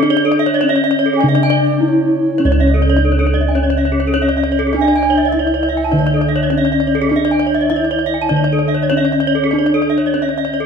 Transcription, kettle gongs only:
0.00 0.59 D3 soft
0.00 0.62 D4 medium
0.63 0.71 D4 soft
1.24 2.95 C#3 medium
1.82 1.90 D4 soft
2.40 4.12 C#4 medium
2.45 5.91 C#2 medium
2.99 3.07 D4 soft
4.16 4.24 D4 soft
4.74 5.32 D4 medium
5.34 5.42 D4 soft
5.93 7.65 D3 medium
6.52 6.60 D4 soft
7.11 7.70 D4 medium
7.71 7.79 D4 soft
8.31 10.11 D3 medium
8.91 8.99 D4 soft
9.53 10.14 D4 medium
10.16 10.24 D4 soft

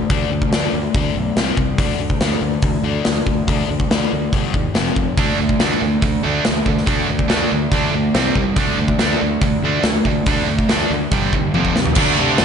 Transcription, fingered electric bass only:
0.10 0.24 D2 medium
0.30 0.45 D2 medium
0.50 0.65 D2 medium
0.73 0.87 D2 medium
0.95 1.09 D2 medium
1.16 1.30 B1 medium
1.36 1.50 C2 medium
1.57 1.71 C2 medium
1.78 1.93 D2 medium
1.99 2.13 D2 medium
2.20 2.34 D2 medium
2.41 2.56 D2 medium
2.63 2.77 D2 medium
2.83 2.98 D2 medium
3.06 3.20 D2 medium
3.26 3.41 D2 medium
3.47 3.62 D2 medium
3.69 3.83 D2 medium
3.90 4.05 D2 medium
4.13 4.27 D2 medium
4.32 4.47 G1 medium
4.54 4.69 D#2 medium
4.76 4.90 F1 medium
4.97 5.11 F1 medium
5.17 5.32 D2 medium
5.39 5.53 D2 medium
5.60 5.75 D2 medium
5.82 5.96 D2 medium
6.02 6.17 D2 medium
6.25 6.39 D2 medium
6.48 6.61 D2 medium
6.66 6.81 D2 medium
6.87 7.01 D2 medium
7.10 7.24 D2 medium
7.30 7.44 D2 medium
7.52 7.66 D2 medium
7.72 7.86 D2 medium
7.94 8.08 D2 medium
8.15 8.29 C2 medium
8.35 8.50 C2 medium
8.56 8.71 D2 medium
8.78 8.92 D2 medium
9.01 9.15 D2 medium
9.21 9.36 D2 medium
9.41 9.56 D2 medium
9.63 9.77 D2 medium
9.84 9.98 D2 medium
10.05 10.19 D2 medium
10.27 10.41 D2 medium
10.47 10.62 D2 medium
10.69 10.84 D2 medium
10.90 11.05 D2 medium
11.12 11.27 G1 medium
11.33 11.47 D#2 medium
11.53 11.68 F1 medium
11.76 11.90 D#2 medium
11.97 12.15 D2 medium
12.19 12.37 C3 medium
12.40 12.45 F1 medium

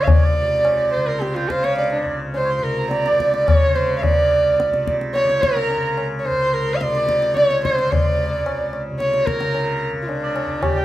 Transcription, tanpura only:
0.00 2.04 C#2 medium
0.00 0.41 C3 medium
0.00 0.97 C#3 medium
0.41 2.58 C3 medium
0.97 1.50 C#3 medium
1.50 3.12 C#3 medium
2.05 4.17 C#2 medium
2.58 4.71 C3 medium
3.12 3.65 C#3 medium
3.65 5.24 C#3 medium
4.18 6.29 C#2 medium
4.71 6.80 C3 medium
5.24 5.76 C#3 medium
5.76 7.33 C#3 medium
6.30 8.38 C#2 medium
6.81 8.89 C3 medium
7.33 7.86 C#3 medium
7.86 9.42 C#3 medium
8.39 10.45 C#2 medium
8.90 10.84 C3 medium
9.42 9.93 C#3 medium
9.93 10.84 C#3 medium
10.46 10.84 C#2 medium

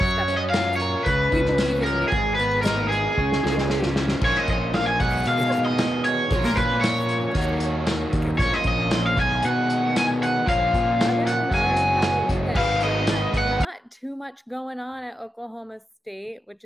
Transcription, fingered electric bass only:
0.01 0.95 F#2 medium
1.06 1.30 C#2 medium
1.32 2.03 C#2 medium
2.13 3.06 G#1 medium
3.17 3.41 C#2 medium
3.44 4.14 C#2 medium
4.22 4.34 A#1 medium
4.48 5.00 A#1 medium
5.00 5.24 B1 medium
5.27 6.20 B2 medium
6.31 6.54 A#1 loud
6.57 7.27 A#2 loud
7.35 8.05 D#2 medium
8.13 8.37 D#2 medium
8.39 8.51 A#1 loud
8.65 9.17 A#1 medium
9.17 9.41 B1 medium
9.44 10.37 B2 medium
10.48 10.71 A#1 loud
10.74 11.43 A#2 medium
11.51 12.21 F#1 medium
12.29 12.52 F#1 medium
12.55 13.25 G#1 loud
13.34 13.57 G#1 loud
13.60 13.65 D#2 loud

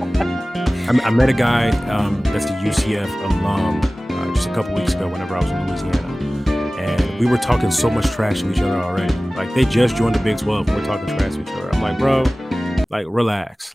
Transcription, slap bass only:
0.15 0.35 F2 loud
0.55 0.65 F3 medium
0.67 0.88 F2 loud
1.20 1.41 G1 medium
1.46 1.67 G1 medium
1.73 1.93 F1 loud
1.99 2.19 C#2 loud
2.25 2.46 D2 loud
2.66 2.75 D3 loud
2.78 2.98 G2 loud
3.30 3.51 E2 loud
3.57 3.77 D2 medium
4.09 4.30 F2 loud
4.36 4.56 F2 loud
4.76 4.86 F3 medium
4.88 5.09 F2 loud
5.41 5.62 G1 loud
5.67 5.88 G1 loud
5.94 6.14 F1 loud
6.20 6.41 C#2 loud
6.47 6.67 D2 loud
6.87 6.97 D3 medium
6.99 7.19 G2 loud
7.52 7.72 E2 loud
7.78 7.99 D2 medium
8.31 8.51 F2 loud
8.57 8.77 F2 loud
8.97 9.07 F3 medium
9.09 9.30 F2 loud
9.62 9.83 G1 loud
9.89 10.09 G1 medium
10.15 10.35 F1 loud
10.41 10.62 C#2 medium
10.67 10.88 D2 loud
11.07 11.17 D3 medium
11.20 11.40 D2 medium
11.73 11.93 E2 medium
11.99 12.19 D2 medium
12.51 12.72 F2 loud
12.78 12.84 F2 loud

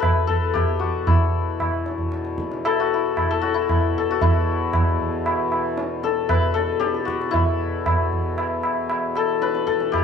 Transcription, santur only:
0.00 1.07 E4 medium
0.00 0.60 F#4 medium
0.00 0.27 A4 medium
0.00 2.73 B4 loud
0.27 2.65 A4 medium
0.54 0.85 G4 medium
0.79 2.79 F#4 medium
1.07 2.93 E4 medium
2.65 3.30 A4 loud
2.80 3.41 F#4 medium
2.94 3.54 E4 medium
3.31 3.97 A4 loud
3.41 4.10 F#4 medium
3.54 4.22 E4 medium
3.98 6.03 A4 medium
4.11 6.86 F#4 medium
4.22 7.30 E4 medium
6.04 6.54 A4 medium
6.29 9.02 B4 loud
6.54 9.16 A4 loud
6.80 7.11 G4 loud
7.05 9.98 F#4 medium
7.31 10.04 E4 medium
9.16 9.66 A4 medium
9.42 10.04 B4 loud
9.67 10.04 A4 loud
9.92 10.04 G4 loud

